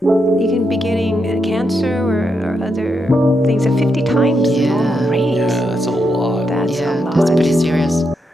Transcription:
0, 0, Header, 1, 3, 480
1, 0, Start_track
1, 0, Key_signature, 3, "minor"
1, 0, Tempo, 1016949
1, 23, Time_signature, 4, 2, 24, 8
1, 3843, End_track
2, 0, Start_track
2, 0, Title_t, "FM electric piano"
2, 0, Program_c, 0, 5
2, 9, Note_on_c, 0, 54, 62
2, 17, Note_on_c, 0, 61, 56
2, 27, Note_on_c, 0, 68, 59
2, 35, Note_on_c, 0, 69, 56
2, 43, Note_on_c, 0, 76, 66
2, 111, Control_c, 0, 64, 127
2, 1437, Note_off_c, 0, 54, 0
2, 1441, Note_off_c, 0, 61, 0
2, 1446, Note_off_c, 0, 68, 0
2, 1450, Note_off_c, 0, 69, 0
2, 1454, Note_off_c, 0, 76, 0
2, 1457, Note_on_c, 0, 48, 68
2, 1462, Note_on_c, 0, 60, 63
2, 1466, Note_on_c, 0, 63, 64
2, 1470, Control_c, 0, 64, 0
2, 1470, Note_on_c, 0, 70, 63
2, 1474, Note_on_c, 0, 74, 77
2, 1544, Control_c, 0, 64, 127
2, 1929, Note_on_c, 0, 47, 61
2, 1938, Note_on_c, 0, 59, 59
2, 1940, Note_off_c, 0, 48, 0
2, 1942, Note_off_c, 0, 60, 0
2, 1944, Note_off_c, 0, 63, 0
2, 1946, Note_off_c, 0, 70, 0
2, 1947, Note_on_c, 0, 62, 61
2, 1949, Note_off_c, 0, 74, 0
2, 1949, Control_c, 0, 64, 0
2, 1955, Note_on_c, 0, 69, 58
2, 1964, Note_on_c, 0, 73, 71
2, 2036, Control_c, 0, 64, 127
2, 3357, Note_off_c, 0, 47, 0
2, 3362, Note_off_c, 0, 59, 0
2, 3366, Note_off_c, 0, 62, 0
2, 3370, Note_off_c, 0, 69, 0
2, 3374, Note_off_c, 0, 73, 0
2, 3377, Note_on_c, 0, 52, 72
2, 3382, Note_on_c, 0, 59, 64
2, 3385, Note_on_c, 0, 66, 64
2, 3388, Control_c, 0, 64, 0
2, 3389, Note_on_c, 0, 68, 64
2, 3393, Note_on_c, 0, 74, 81
2, 3460, Control_c, 0, 64, 127
2, 3843, Note_off_c, 0, 52, 0
2, 3843, Note_off_c, 0, 59, 0
2, 3843, Note_off_c, 0, 66, 0
2, 3843, Note_off_c, 0, 68, 0
2, 3843, Note_off_c, 0, 74, 0
2, 3843, End_track
3, 0, Start_track
3, 0, Title_t, "Analog synth pad"
3, 0, Program_c, 1, 89
3, 23, Note_on_c, 1, 54, 65
3, 23, Note_on_c, 1, 57, 75
3, 24, Note_on_c, 1, 42, 68
3, 24, Note_on_c, 1, 64, 65
3, 1448, Note_off_c, 1, 54, 0
3, 1449, Note_off_c, 1, 42, 0
3, 1449, Note_off_c, 1, 57, 0
3, 1449, Note_off_c, 1, 64, 0
3, 1458, Note_on_c, 1, 55, 65
3, 1459, Note_on_c, 1, 63, 68
3, 1460, Note_on_c, 1, 48, 76
3, 1460, Note_on_c, 1, 70, 81
3, 1936, Note_off_c, 1, 55, 0
3, 1936, Note_off_c, 1, 63, 0
3, 1936, Note_off_c, 1, 70, 0
3, 1937, Note_off_c, 1, 48, 0
3, 1942, Note_on_c, 1, 69, 77
3, 1943, Note_on_c, 1, 47, 69
3, 1943, Note_on_c, 1, 54, 65
3, 1943, Note_on_c, 1, 62, 66
3, 3368, Note_off_c, 1, 47, 0
3, 3368, Note_off_c, 1, 54, 0
3, 3368, Note_off_c, 1, 69, 0
3, 3382, Note_on_c, 1, 40, 75
3, 3382, Note_on_c, 1, 52, 69
3, 3382, Note_on_c, 1, 68, 87
3, 3843, Note_off_c, 1, 40, 0
3, 3843, Note_off_c, 1, 52, 0
3, 3843, Note_off_c, 1, 62, 0
3, 3843, Note_off_c, 1, 68, 0
3, 3843, End_track
0, 0, End_of_file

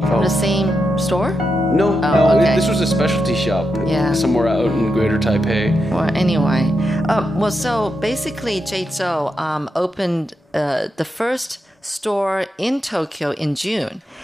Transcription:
0, 0, Header, 1, 2, 480
1, 0, Start_track
1, 0, Key_signature, 4, "minor"
1, 0, Tempo, 664452
1, 11, Time_signature, 3, 2, 24, 8
1, 491, Tempo, 721154
1, 1451, Tempo, 775194
1, 1931, Tempo, 834492
1, 2411, Tempo, 927357
1, 2891, Tempo, 827586
1, 7047, End_track
2, 0, Start_track
2, 0, Title_t, "Harp"
2, 0, Program_c, 0, 46
2, 0, Note_on_c, 0, 61, 41
2, 0, Note_on_c, 0, 63, 44
2, 0, Note_on_c, 0, 73, 57
2, 0, Note_on_c, 0, 76, 69
2, 16, Note_on_c, 0, 37, 60
2, 479, Note_off_c, 0, 73, 0
2, 487, Note_on_c, 0, 54, 43
2, 489, Note_on_c, 0, 73, 72
2, 892, Note_off_c, 0, 61, 0
2, 967, Note_on_c, 0, 59, 44
2, 968, Note_on_c, 0, 78, 91
2, 972, Note_on_c, 0, 64, 50
2, 1350, Note_off_c, 0, 76, 0
2, 1389, Note_off_c, 0, 78, 0
2, 1397, Note_on_c, 0, 78, 66
2, 1444, Note_off_c, 0, 37, 0
2, 1451, Note_on_c, 0, 37, 56
2, 1452, Note_on_c, 0, 76, 89
2, 1467, Note_off_c, 0, 59, 0
2, 1475, Note_off_c, 0, 63, 0
2, 1485, Note_off_c, 0, 78, 0
2, 1928, Note_off_c, 0, 73, 0
2, 1930, Note_off_c, 0, 54, 0
2, 1935, Note_on_c, 0, 54, 39
2, 1937, Note_on_c, 0, 73, 62
2, 2406, Note_off_c, 0, 64, 0
2, 2409, Note_on_c, 0, 57, 33
2, 2413, Note_on_c, 0, 64, 42
2, 2880, Note_off_c, 0, 73, 0
2, 2881, Note_off_c, 0, 37, 0
2, 2886, Note_on_c, 0, 37, 41
2, 2887, Note_on_c, 0, 73, 46
2, 2910, Note_off_c, 0, 57, 0
2, 2914, Note_off_c, 0, 54, 0
2, 3078, Note_on_c, 0, 44, 44
2, 3277, Note_on_c, 0, 49, 40
2, 3469, Note_on_c, 0, 52, 35
2, 3681, Note_on_c, 0, 56, 36
2, 3683, Note_off_c, 0, 76, 0
2, 3889, Note_on_c, 0, 61, 38
2, 4121, Note_on_c, 0, 63, 37
2, 4350, Note_on_c, 0, 68, 34
2, 4586, Note_off_c, 0, 73, 0
2, 4593, Note_on_c, 0, 73, 38
2, 4617, Note_off_c, 0, 64, 0
2, 4848, Note_on_c, 0, 75, 30
2, 5105, Note_on_c, 0, 80, 32
2, 5229, Note_off_c, 0, 37, 0
2, 5420, Note_off_c, 0, 44, 0
2, 5619, Note_off_c, 0, 49, 0
2, 5811, Note_off_c, 0, 52, 0
2, 6023, Note_off_c, 0, 56, 0
2, 6232, Note_off_c, 0, 61, 0
2, 6463, Note_off_c, 0, 63, 0
2, 6626, Note_off_c, 0, 68, 0
2, 6627, Note_off_c, 0, 73, 0
2, 6630, Note_off_c, 0, 80, 0
2, 6631, Note_off_c, 0, 75, 0
2, 7047, End_track
0, 0, End_of_file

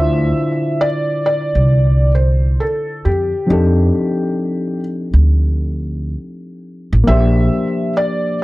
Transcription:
0, 0, Header, 1, 4, 480
1, 0, Start_track
1, 0, Key_signature, -1, "minor"
1, 0, Tempo, 895522
1, 1871, Time_signature, 4, 2, 24, 8
1, 4523, End_track
2, 0, Start_track
2, 0, Title_t, "Felt piano"
2, 0, Program_c, 0, 0
2, 0, Note_on_c, 0, 76, 104
2, 434, Note_on_c, 0, 74, 98
2, 448, Note_off_c, 0, 76, 0
2, 667, Note_off_c, 0, 74, 0
2, 675, Note_on_c, 0, 74, 97
2, 1131, Note_off_c, 0, 74, 0
2, 1152, Note_on_c, 0, 72, 78
2, 1395, Note_on_c, 0, 69, 81
2, 1398, Note_off_c, 0, 72, 0
2, 1635, Note_on_c, 0, 67, 76
2, 1640, Note_off_c, 0, 69, 0
2, 2571, Note_off_c, 0, 67, 0
2, 3792, Note_on_c, 0, 76, 101
2, 4250, Note_off_c, 0, 76, 0
2, 4272, Note_on_c, 0, 74, 95
2, 4494, Note_off_c, 0, 74, 0
2, 4523, End_track
3, 0, Start_track
3, 0, Title_t, "Reed electric piano"
3, 0, Program_c, 1, 4
3, 0, Note_on_c, 1, 50, 64
3, 0, Note_on_c, 1, 62, 57
3, 0, Note_on_c, 1, 64, 56
3, 0, Note_on_c, 1, 65, 61
3, 0, Note_on_c, 1, 72, 69
3, 38, Control_c, 1, 64, 127
3, 1843, Note_off_c, 1, 50, 0
3, 1846, Note_off_c, 1, 62, 0
3, 1852, Note_off_c, 1, 64, 0
3, 1856, Note_off_c, 1, 65, 0
3, 1858, Note_on_c, 1, 53, 63
3, 1861, Note_off_c, 1, 72, 0
3, 1864, Note_on_c, 1, 60, 58
3, 1872, Note_on_c, 1, 62, 58
3, 1879, Control_c, 1, 64, 0
3, 1879, Note_on_c, 1, 63, 60
3, 1886, Note_on_c, 1, 67, 58
3, 1892, Note_on_c, 1, 69, 66
3, 1968, Control_c, 1, 64, 127
3, 3763, Note_off_c, 1, 53, 0
3, 3766, Note_off_c, 1, 60, 0
3, 3770, Note_off_c, 1, 62, 0
3, 3773, Note_off_c, 1, 63, 0
3, 3773, Note_on_c, 1, 58, 68
3, 3777, Note_off_c, 1, 67, 0
3, 3780, Note_off_c, 1, 69, 0
3, 3785, Note_on_c, 1, 53, 56
3, 3793, Note_on_c, 1, 62, 59
3, 3797, Control_c, 1, 64, 0
3, 3802, Note_on_c, 1, 67, 60
3, 3812, Note_on_c, 1, 72, 70
3, 3890, Control_c, 1, 64, 127
3, 4523, Note_off_c, 1, 53, 0
3, 4523, Note_off_c, 1, 58, 0
3, 4523, Note_off_c, 1, 62, 0
3, 4523, Note_off_c, 1, 67, 0
3, 4523, Note_off_c, 1, 72, 0
3, 4523, End_track
4, 0, Start_track
4, 0, Title_t, "Upright bass"
4, 0, Program_c, 2, 32
4, 0, Note_on_c, 2, 38, 96
4, 166, Note_off_c, 2, 38, 0
4, 831, Note_on_c, 2, 36, 78
4, 1371, Note_off_c, 2, 36, 0
4, 1637, Note_on_c, 2, 41, 75
4, 1775, Note_off_c, 2, 41, 0
4, 1877, Note_on_c, 2, 41, 90
4, 2089, Note_off_c, 2, 41, 0
4, 2752, Note_on_c, 2, 38, 85
4, 3291, Note_off_c, 2, 38, 0
4, 3712, Note_on_c, 2, 33, 96
4, 3784, Note_off_c, 2, 33, 0
4, 3795, Note_on_c, 2, 34, 95
4, 4008, Note_off_c, 2, 34, 0
4, 4523, End_track
0, 0, End_of_file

